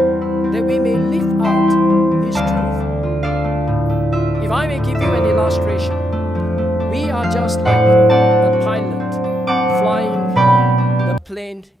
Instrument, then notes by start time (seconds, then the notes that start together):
harp
Already playing: E2 G3 C4 E4 G4 C5 D5 E5 G5
0.21 E4
0.44 C4
0.69 G3
0.94 E3
1.19 G3
1.44 E4 E5 G5 C6
1.68 C4
1.90 G3
2.11 E3
2.35 D2 D5 F5 A5
2.57 A3
2.80 D4
3.03 F4
3.23 D4 A4 D5 F5
3.44 A3
3.67 A2
3.90 A3
4.13 F4 E5
4.35 D4
4.57 A3
4.78 A2
4.95 E5
5.01 F2 F4 A4 D5
5.24 A3
5.47 D4
5.69 A3
5.90 D4
6.12 A3
6.35 F3
6.58 A3
6.80 D4
7.03 A3
7.23 F3 F5
7.44 A3
7.65 A2 C5 D5 F#5
7.86 F#3
8.09 C4 D5 F#5 A5
8.31 D4
8.53 F#4
8.76 D4
9.00 C4
9.24 D4
9.47 C4 F#5 A5 D6
9.70 F#3
9.92 A3
10.14 F#3
10.36 B2 D5 G5 B5
10.57 B3
10.78 D4
10.99 G4